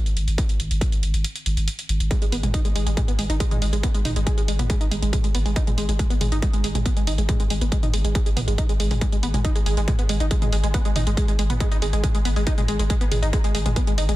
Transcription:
0.06 closed hi-hat
0.17 G#1, closed hi-hat
0.28 G#1, closed hi-hat
0.38 kick, closed hi-hat
0.49 closed hi-hat
0.60 G#1, closed hi-hat
0.71 G#1, closed hi-hat
0.81 kick, closed hi-hat
0.92 closed hi-hat
1.03 G#1, closed hi-hat
1.14 G#1, closed hi-hat
1.24 closed hi-hat
1.36 closed hi-hat
1.46 G#1, closed hi-hat
1.57 G#1, closed hi-hat
1.68 closed hi-hat
1.79 closed hi-hat
1.89 G#1, closed hi-hat
2.00 G#1, closed hi-hat
2.11 G#3, kick, closed hi-hat
2.22 G#3, closed hi-hat
2.32 G#1 B3, open hi-hat
2.43 G#1 G#3, closed hi-hat, mid tom
2.54 D#4, kick, closed hi-hat
2.65 G#3, closed hi-hat
2.75 G#1 G#3, open hi-hat
2.86 G#1 G#3, closed hi-hat
2.97 G#3, kick, closed hi-hat, mid tom
3.08 B3, closed hi-hat
3.19 G#1 G#3, open hi-hat
3.30 G#1 D#4, closed hi-hat
3.40 G#3, kick, closed hi-hat
3.51 G#3, closed hi-hat, mid tom
3.62 G#1 G#3, open hi-hat
3.73 G#1 G#3, closed hi-hat
3.83 B3, kick, closed hi-hat
3.94 G#3, closed hi-hat
4.05 G#1 D#4, mid tom, open hi-hat
4.16 G#1 G#3, closed hi-hat
4.27 G#3, kick, closed hi-hat
4.38 G#3, closed hi-hat
4.48 G#1 G#3, open hi-hat
4.59 G#1 B3, closed hi-hat, mid tom
4.70 G#3, kick, closed hi-hat
4.81 D#4, closed hi-hat
4.91 G#1 G#3, open hi-hat
5.02 G#1 G#3, closed hi-hat
5.13 G#3, kick, closed hi-hat, mid tom
5.24 G#3, closed hi-hat
5.34 G#1 B3, open hi-hat
5.45 G#1 G#3, open hi-hat
5.56 D#4, kick, closed hi-hat
5.67 G#3, closed hi-hat, mid tom
5.78 G#1 G#3, open hi-hat
5.89 G#1 G#3, closed hi-hat
5.99 G#3, kick, closed hi-hat
6.10 B3, closed hi-hat
6.21 G#1 G#3, mid tom, open hi-hat
6.32 G#1 D#4, closed hi-hat
6.42 G#3, kick, closed hi-hat
6.53 G#3, closed hi-hat
6.64 G#1 G#3, open hi-hat
6.75 G#1 G#3, closed hi-hat, mid tom
6.86 B3, kick, closed hi-hat
6.97 G#3, closed hi-hat
7.07 G#1 D#4, open hi-hat
7.18 G#1 G#3, closed hi-hat
7.29 G#3, kick, closed hi-hat, mid tom
7.40 G#3, closed hi-hat
7.50 G#1 G#3, open hi-hat
7.61 G#1 B3, closed hi-hat
7.72 G#3, kick, closed hi-hat
7.83 D#4, closed hi-hat, mid tom
7.93 G#1 G#3, open hi-hat
8.04 G#1 G#3, closed hi-hat
8.15 G#3, kick, closed hi-hat
8.26 G#3, closed hi-hat
8.37 G#1 B3, mid tom, open hi-hat
8.48 G#1 G#3, closed hi-hat
8.58 D#4, kick, closed hi-hat
8.69 G#3, closed hi-hat
8.80 G#1 G#3, open hi-hat
8.91 G#1 G#3, mid tom, open hi-hat
9.01 G#3, kick, closed hi-hat
9.12 G#3, closed hi-hat
9.23 G#1 B3, open hi-hat
9.34 G#1 G#3, closed hi-hat, mid tom
9.45 D#4, kick, closed hi-hat
9.56 G#3, closed hi-hat
9.66 G#1 G#3, open hi-hat
9.77 G#1 G#3, closed hi-hat
9.88 G#3, kick, closed hi-hat, mid tom
9.99 B3, closed hi-hat
10.09 G#1 G#3, open hi-hat
10.20 G#1 D#4, closed hi-hat
10.31 G#3, kick, closed hi-hat
10.42 G#3, closed hi-hat, mid tom
10.52 G#1 G#3, open hi-hat
10.63 G#1 G#3, closed hi-hat
10.74 B3, kick, closed hi-hat
10.85 G#3, closed hi-hat
10.95 G#1 D#4, mid tom, open hi-hat
11.07 G#1 G#3, closed hi-hat
11.17 G#3, kick, closed hi-hat
11.28 G#3, closed hi-hat
11.39 G#1 G#3, open hi-hat
11.50 G#1 B3, closed hi-hat, mid tom
11.60 G#3, kick, closed hi-hat
11.72 D#4, closed hi-hat
11.82 G#1 G#3, open hi-hat
11.93 G#1 G#3, closed hi-hat
12.04 G#3, kick, closed hi-hat, mid tom
12.15 G#3, closed hi-hat
12.25 G#1 B3, open hi-hat
12.36 G#1 G#3, open hi-hat
12.47 D#4, kick, closed hi-hat
12.58 G#3, closed hi-hat, mid tom
12.68 G#1 G#3, open hi-hat
12.79 G#1 G#3, closed hi-hat
12.90 G#3, kick, closed hi-hat
13.01 B3, closed hi-hat
13.11 G#1 G#3, mid tom, open hi-hat
13.22 G#1 D#4, closed hi-hat
13.33 G#3, kick, closed hi-hat
13.44 G#3, closed hi-hat
13.55 G#1 G#3, open hi-hat
13.66 G#1 G#3, closed hi-hat, mid tom
13.76 B3, kick, closed hi-hat
13.87 G#3, closed hi-hat
13.98 G#1 D#4, open hi-hat
14.09 G#1 G#3, closed hi-hat

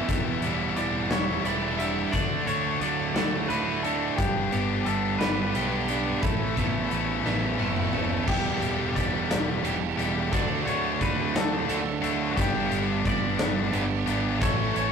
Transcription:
Already playing: E3 E4 E5
0.08 E1 E2 E3 G3 B3 E4, kick, closed hi-hat
0.41 E1 E3 G3 B3 E4, closed hi-hat
0.76 E1 E3 G3 B3 E4 D5, closed hi-hat
1.10 E1 E3 G3 B3 E4 C#5, snare, closed hi-hat
1.45 E1 E3 G3 B3 E4 D5, closed hi-hat
1.78 E3 G3 B3 D4 E4 E5, closed hi-hat
2.12 D2 D3 A3 D4 F#4 D5, kick, closed hi-hat
2.47 D2 D3 A3 D4 F#4 C#5, closed hi-hat
2.80 D2 D3 F#3 A3 D4 F#4 D5, closed hi-hat
3.14 D2 D3 A3 D4 F#4 D5, snare, closed hi-hat
3.48 D2 D3 A3 D4 E4 F#4 B4, closed hi-hat
3.83 D3 A3 D4 F#4 A4, closed hi-hat
4.17 G1 G2 G3 B3 D4 G4, kick, closed hi-hat
4.52 G1 G3 B3 D4 G4, closed hi-hat
4.85 G1 G3 B3 D4 G4 A4, closed hi-hat
5.19 G1 G3 B3 D4 G4 B4, snare, closed hi-hat
5.54 B1 G3 B3 D4 G4, closed hi-hat
5.88 G3 B3 D4 G4, closed hi-hat
6.21 A1 A2 E3 A3 C#4 E4 A4, kick, closed hi-hat
6.56 A1 E3 A3 B3 C#4 A4, kick, closed hi-hat
6.90 A1 E3 A3 C#4 A4, closed hi-hat
7.25 A1 E3 A3 B3 C#4 A4, snare
7.59 F#1 E3 A3 C#4 E4 A4, high tom
7.76 mid tom
7.93 E3 A3 C#4 A4, mid tom
8.26 E1 E2 B2 E3 G3 B3 E4 G4, kick, crash
8.60 E1 E3 G3 B3 G4, closed hi-hat
8.95 E1 E3 G3 B3 G4 D5, kick, closed hi-hat
9.29 E1 E3 G3 B3 G4, snare, closed hi-hat
9.63 E1 E2 B2 E3 G3 E4 G4, closed hi-hat
9.98 E1 E3 G3 B3 G4, closed hi-hat
10.32 D2 D3 F#3 A3 D4 F#4 D5, kick, closed hi-hat
10.65 D2 D3 A3 D4 F#4 C#5, closed hi-hat
10.99 D2 D3 A3 D4 F#4 B4, kick, closed hi-hat
11.33 D2 D3 A3 D4 F#4 A4, snare, closed hi-hat
11.68 D2 D3 F#3 A3 D4 F#4, closed hi-hat
12.02 D2 D3 A3 D4 F#4, closed hi-hat
12.31 F#4
12.36 G1 G2 D3 G3 B3 D4 G4, kick, closed hi-hat
12.40 G4
12.70 G1 G3 B3 D4 G4, closed hi-hat
13.04 G1 G3 B3 D4 G4 D5, kick, closed hi-hat
13.38 G1 G3 B3 D4 G4, snare, closed hi-hat
13.72 G1 G2 D3 G3 B3 D4 G4, closed hi-hat
14.06 G#1 G3 B3 D4 G4, closed hi-hat
14.40 A1 A2 E3 A3 C#4 A4 C#5, kick, closed hi-hat
14.74 A1 E3 A3 C#4 A4 C#5, closed hi-hat

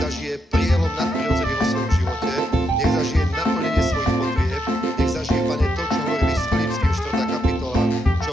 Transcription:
0.53 F2 C4 F4 A4, bombo low, high conga, long guiro
0.69 F2 G4, bombo low, high conga, long guiro
0.84 A4
0.99 C4 F4 A4, bombo rim, high conga, short guiro
1.14 C4 F4 A4 E5, short guiro
1.29 A2 C4 F4 A4, bombo low, high conga, low conga, long guiro
1.44 A2 D5
1.60 A2 C4 F4 A4, bombo rim, high conga, short guiro
1.74 C5, short guiro
1.89 F2 A4, bombo low, high conga, low conga, long guiro
2.05 A4, bombo rim
2.21 C4 F4 A4, bombo rim, high conga, short guiro
2.37 C4 F4 A4, short guiro
2.52 A2 C4 F4 A4, bombo low, high conga, low conga, long guiro
2.69 A2 G5
2.84 A2 C4 F4 A4 F5, bombo rim, high conga, low conga, short guiro
2.99 A4, short guiro
3.15 F2 G4, bombo low, high conga, low conga, long guiro
3.33 A4
3.45 C4 F4 A4, bombo rim, high conga, short guiro
3.60 C4 F4 A4 E5, short guiro
3.76 A2 C4 F4 A4, bombo low, high conga, low conga, long guiro
3.91 A2 D5
4.06 A2 C4 F4 A4, bombo rim, high conga, short guiro
4.22 C5, short guiro
4.36 F2 A4, bombo low, high conga, long guiro
4.52 A4
4.67 C4 F4 A4, bombo rim, high conga, short guiro
4.83 C4 F4 A4, short guiro
4.98 A2 C4 F4 A4, bombo low, high conga, low conga, long guiro
5.14 A2
5.29 A2 C4 F4 A4 C5, bombo rim, high conga, short guiro
5.44 short guiro
5.60 F2 G4, bombo low, high conga, long guiro
5.77 A4
5.90 C4 F4 A4, bombo rim, high conga, short guiro
6.05 C4 F4 A4 E5, short guiro
6.21 A2 C4 F4 A4, bombo low, high conga, low conga, long guiro
6.36 A2 D5
6.51 A2 C4 F4 A4, bombo rim, high conga, low conga, short guiro
6.67 C5, short guiro
6.82 F2 A4, bombo low, high conga, long guiro
6.98 A4
7.12 C4 F4 A4, bombo rim, high conga, short guiro
7.28 C4 F4 A4, short guiro
7.43 A2 C4 F4 A4, bombo low, high conga, low conga, long guiro
7.60 A2
7.74 A2 C4 F4 A4, bombo rim, high conga, short guiro
7.90 short guiro
8.05 F2 G4, bombo low, high conga, low conga, long guiro
8.20 A4, bombo rim

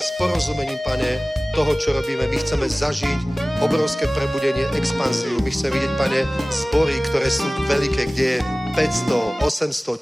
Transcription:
0.01 D#5, open hi-hat
0.19 F#2
0.35 G#1 F5, kick, closed hi-hat
0.68 D#5, closed hi-hat
0.87 G#1, snare
1.02 D#5, snare, closed hi-hat
1.36 G#1, kick, closed hi-hat
1.54 A#4
1.70 closed hi-hat
1.87 G#1
2.04 closed hi-hat
2.21 G#1
2.36 snare, closed hi-hat
2.55 kick
2.70 G#1, snare
2.88 floor tom
3.03 A#1 F3 A#3 C4 C#4 F4 G#4 F5, kick, closed hi-hat, muted conga
3.37 D#4 D#5, closed hi-hat, muted conga
3.55 A#2, snare
3.71 snare, closed hi-hat, high conga
3.89 muted fretless electric bass stroke
4.04 C#2 C#4 C#5, kick, open hi-hat, muted conga
4.37 muted fretless electric bass stroke, closed hi-hat, muted conga
4.56 A#1
4.71 F3 A#3 C4 C#4 G#4 A#4, closed hi-hat, high conga
4.90 A#3 A#4
5.05 A#2, snare, closed hi-hat
5.39 C#2 F3 G3 G#3 D#4 G4, kick, open hi-hat, high conga
5.71 C#4 C#5, closed hi-hat
6.04 C4 C5, closed hi-hat, muted conga, high conga
6.24 C#2
6.39 snare, closed hi-hat
6.54 A#3 A#4
6.72 C#2 A#3 A#4, kick, closed hi-hat, muted conga
7.06 closed hi-hat, muted conga
7.25 C#2
7.40 F3 G3 C4 D#4 G4, closed hi-hat
7.58 C#2 G3 G4
7.73 snare, closed hi-hat, high conga
7.92 kick
8.06 C2 F3 G#3 C4 D#4 G4, open hi-hat
8.39 B1 F#3 A#3 C#4 D#4 F#4 G#4 F#5, kick, closed hi-hat, muted conga
8.67 F#4 F#5
8.73 F4 F5, closed hi-hat, muted conga
8.91 B2, snare
9.08 snare, closed hi-hat, high conga
9.25 muted fretless electric bass stroke
9.40 D#2 D#4 D#5, kick, open hi-hat, muted conga

